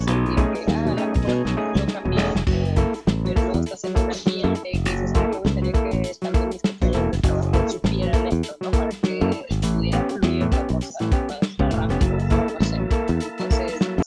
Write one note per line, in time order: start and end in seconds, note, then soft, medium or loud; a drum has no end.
0.00 2.43 C#4 medium
0.07 0.44 B1 loud
0.07 0.24 B2 medium
0.07 0.24 F#3 medium
0.07 2.44 A3 medium
0.07 2.44 D#4 medium
0.07 2.44 G#4 medium
0.07 closed hi-hat loud
0.26 closed hi-hat soft
0.37 0.54 A3 medium
0.37 0.54 C#4 medium
0.37 0.54 D#4 medium
0.37 0.54 G#4 loud
0.37 kick medium
0.37 closed hi-hat medium
0.55 0.60 D#4 soft
0.55 0.60 G#4 soft
0.55 closed hi-hat soft
0.67 0.90 D#2 medium
0.67 0.74 D#4 soft
0.67 0.74 G#4 medium
0.67 snare loud
0.85 0.96 B2 medium
0.85 0.96 F#3 medium
0.85 closed hi-hat soft
0.97 1.14 A3 medium
0.97 1.14 C#4 medium
0.97 1.14 D#4 medium
0.97 1.14 G#4 medium
0.97 closed hi-hat medium
1.14 1.25 B1 medium
1.14 kick medium
1.14 closed hi-hat medium
1.27 1.41 B2 loud
1.27 1.34 D#4 soft
1.27 1.34 G#4 soft
1.27 snare medium
1.45 1.54 B1 medium
1.45 1.56 B2 medium
1.45 1.56 F#3 medium
1.45 snare medium
1.57 1.74 A3 medium
1.57 1.74 C#4 medium
1.57 1.74 D#4 medium
1.57 1.74 G#4 medium
1.75 1.84 C#2 medium
1.75 snare medium
1.87 1.94 D#4 soft
1.87 1.94 G#4 soft
1.87 snare medium
2.05 2.18 D#1 medium
2.05 2.16 B2 medium
2.05 2.16 F#3 medium
2.16 2.31 E1 loud
2.16 2.33 A3 medium
2.16 2.33 C#4 medium
2.16 2.33 D#4 medium
2.16 2.34 G#4 medium
2.16 snare medium
2.35 2.44 F1 medium
2.35 snare medium
2.47 2.83 F#1 medium
2.47 2.64 F#3 medium
2.47 kick loud
2.47 crash loud
2.65 closed hi-hat soft
2.76 2.93 A#3 medium
2.76 2.93 E4 medium
2.76 2.94 A4 loud
2.76 kick medium
2.76 closed hi-hat medium
2.94 2.99 E4 soft
2.94 3.00 A4 medium
2.94 closed hi-hat soft
3.07 3.30 A1 medium
3.07 3.14 E4 soft
3.07 3.14 A4 soft
3.07 snare loud
3.25 3.36 F#3 medium
3.25 closed hi-hat soft
3.36 3.52 A#3 medium
3.36 3.53 E4 medium
3.36 3.53 A4 medium
3.36 kick loud
3.36 closed hi-hat medium
3.54 3.63 E2 medium
3.54 closed hi-hat medium
3.66 3.73 E4 soft
3.66 3.73 A4 soft
3.66 closed hi-hat medium
3.84 3.95 F#3 medium
3.84 snare soft
3.84 closed hi-hat soft
3.95 4.12 A#3 medium
3.95 4.12 E4 medium
3.95 4.12 A4 medium
3.95 kick loud
3.95 closed hi-hat medium
4.14 snare soft
4.14 closed hi-hat medium
4.26 4.42 F#3 medium
4.26 snare loud
4.43 4.53 F#2 medium
4.43 4.54 A#3 medium
4.43 4.55 E4 medium
4.43 4.55 A4 medium
4.43 closed hi-hat soft
4.55 4.63 E4 soft
4.55 4.63 A4 soft
4.55 closed hi-hat medium
4.73 4.86 F1 medium
4.73 snare soft
4.73 closed hi-hat medium
4.85 5.22 F#1 medium
4.85 5.02 F#3 medium
4.85 closed hi-hat loud
5.15 5.32 A#3 loud
5.15 5.32 E4 medium
5.15 5.32 A4 loud
5.15 kick medium
5.15 closed hi-hat medium
5.33 5.38 E4 soft
5.33 5.38 A4 soft
5.33 closed hi-hat medium
5.45 5.68 C#2 medium
5.45 5.52 E4 soft
5.45 5.52 A4 medium
5.45 snare loud
5.62 5.73 F#3 medium
5.62 closed hi-hat soft
5.74 5.91 A#3 medium
5.74 5.91 E4 medium
5.74 5.91 A4 medium
5.74 kick loud
5.74 closed hi-hat medium
5.91 6.02 A1 medium
5.91 closed hi-hat medium
6.04 6.11 E4 soft
6.04 6.11 A4 soft
6.04 closed hi-hat medium
6.22 6.33 F#3 medium
6.22 snare soft
6.22 closed hi-hat soft
6.34 6.51 A#3 medium
6.34 6.51 E4 medium
6.34 6.51 A4 medium
6.34 kick loud
6.34 closed hi-hat medium
6.51 closed hi-hat medium
6.64 6.71 E4 soft
6.64 6.71 A4 soft
6.64 snare loud
6.81 6.91 A#1 loud
6.81 6.93 F#3 medium
6.81 kick medium
6.81 closed hi-hat soft
6.93 7.08 E1 loud
6.93 7.11 A#3 medium
6.93 7.11 E4 medium
6.93 7.11 A4 medium
6.93 closed hi-hat medium
7.13 7.22 F1 loud
7.13 snare soft
7.13 closed hi-hat medium
7.24 7.61 F#1 loud
7.24 7.40 F#3 medium
7.24 kick loud
7.24 closed hi-hat loud
7.42 closed hi-hat soft
7.53 7.70 A#3 loud
7.53 7.70 E4 loud
7.53 7.70 A4 loud
7.53 kick medium
7.53 closed hi-hat medium
7.71 7.76 E4 soft
7.71 7.77 A4 medium
7.71 closed hi-hat soft
7.84 8.07 A1 medium
7.84 7.91 E4 soft
7.84 7.91 A4 soft
7.84 snare loud
8.02 8.13 F#3 medium
8.02 closed hi-hat soft
8.13 8.30 A#3 medium
8.13 8.30 E4 medium
8.13 8.30 A4 medium
8.13 kick loud
8.13 closed hi-hat medium
8.30 8.41 E2 loud
8.30 closed hi-hat medium
8.43 8.50 E4 soft
8.43 8.50 A4 soft
8.43 closed hi-hat loud
8.61 8.72 F#3 medium
8.61 snare soft
8.73 8.90 A#3 medium
8.73 8.90 E4 medium
8.73 8.90 A4 medium
8.73 kick loud
8.73 closed hi-hat medium
8.91 snare soft
8.91 closed hi-hat medium
9.03 9.20 F#3 medium
9.03 snare loud
9.21 9.30 F#2 loud
9.21 9.32 A#3 medium
9.21 9.32 E4 medium
9.21 9.32 A4 medium
9.21 closed hi-hat soft
9.32 9.40 E4 soft
9.32 9.40 A4 soft
9.32 closed hi-hat medium
9.51 9.60 G#1 loud
9.51 snare soft
9.51 closed hi-hat medium
9.62 9.99 A1 loud
9.62 9.80 A2 medium
9.62 9.80 E3 medium
9.62 closed hi-hat loud
9.92 10.09 B3 loud
9.92 10.09 C#4 medium
9.92 10.10 G4 loud
9.92 closed hi-hat medium
10.09 10.15 C#4 soft
10.09 10.15 G4 medium
10.09 closed hi-hat soft
10.23 10.45 E2 loud
10.23 10.30 C#4 soft
10.23 10.30 G4 medium
10.23 snare loud
10.41 10.52 A2 medium
10.41 10.52 E3 medium
10.41 closed hi-hat soft
10.52 10.69 B3 medium
10.52 10.69 C#4 medium
10.52 10.69 G4 medium
10.52 kick loud
10.52 closed hi-hat medium
10.69 10.79 B1 medium
10.69 closed hi-hat medium
10.81 10.89 C#4 soft
10.81 10.89 G4 soft
10.81 closed hi-hat medium
10.99 11.11 A2 medium
10.99 11.11 E3 medium
10.99 snare soft
10.99 closed hi-hat soft
11.12 11.29 B3 medium
11.12 11.29 C#4 medium
11.12 11.29 G4 medium
11.12 kick medium
11.12 closed hi-hat medium
11.29 snare soft
11.29 closed hi-hat medium
11.42 snare loud
11.59 11.69 C#2 loud
11.59 11.71 B3 medium
11.59 11.71 C#4 medium
11.59 11.71 G4 medium
11.59 kick medium
11.71 11.85 E1 medium
11.71 11.89 A2 medium
11.71 11.89 E3 medium
11.71 closed hi-hat medium
11.89 11.98 F1 medium
11.89 12.01 B3 medium
11.89 12.01 C#4 medium
11.89 12.01 G4 medium
11.89 snare soft
11.89 closed hi-hat medium
12.01 12.38 F#1 medium
12.01 12.18 F#3 medium
12.01 14.03 A#3 medium
12.01 14.03 E4 medium
12.01 14.03 A4 medium
12.01 kick loud
12.01 closed hi-hat medium
12.19 closed hi-hat soft
12.30 12.48 A#3 loud
12.30 12.48 E4 loud
12.30 12.48 A4 loud
12.30 kick medium
12.30 closed hi-hat medium
12.48 12.54 E4 soft
12.48 12.54 A4 soft
12.48 closed hi-hat soft
12.60 12.84 A1 loud
12.60 12.68 E4 soft
12.60 12.68 A4 medium
12.60 snare loud
12.79 12.90 F#3 medium
12.91 13.08 A#3 medium
12.91 13.08 E4 medium
12.91 13.08 A4 medium
12.91 kick medium
12.91 closed hi-hat medium
13.08 13.18 E2 loud
13.08 closed hi-hat medium
13.20 13.28 E4 soft
13.20 13.28 A4 soft
13.20 closed hi-hat medium
13.38 13.50 F#3 medium
13.38 snare soft
13.38 closed hi-hat soft
13.51 13.68 A#3 medium
13.51 13.68 E4 medium
13.51 13.68 A4 medium
13.51 kick loud
13.51 closed hi-hat medium
13.68 snare soft
13.68 closed hi-hat medium
13.81 13.98 F#3 medium
13.81 snare medium
13.98 14.03 F#2 medium
13.98 14.03 A#3 medium
13.98 closed hi-hat soft